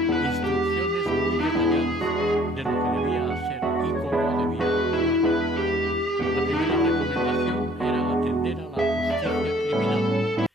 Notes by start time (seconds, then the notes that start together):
0.08 E2 G#3 B3 D4 B4 F#5
0.44 G4
1.06 E2 G#3 B3 D4 E4 G4
1.40 E4
1.55 E2 G#3 B3 D4 G#4
1.71 G#4
2.01 E2 G#3 B3 D4 F#4
2.65 E2 G#3 B3 D4 F#4 A5
2.97 G#5
3.15 F#5
3.30 F#5
3.62 E2 G#3 B3 D4 F#4 E5
3.79 D5
3.95 C#5
4.12 E2 G#3 B3 D4 E4
4.59 E2 G#3 B3 D4 F#4 B4
4.93 E4
5.23 E2 G#3 B3 D4 E4 B4
5.57 G4
6.19 E2 G#3 B3 D4 G4 F#5
6.53 E4
6.69 E2 G#3 B3 D4 F#4
6.86 B4
7.16 E2 G#3 B3 D4 F#4
7.80 E2 G#3 B3 D4 F#4
8.76 E2 G#3 B3 D4 G#4 E5
9.11 D5
9.25 E2 G#3 B3 D4 F#4 A4
9.72 A2 G3 B3 C#4 E4
10.37 A2 G3 B3 C#4 E4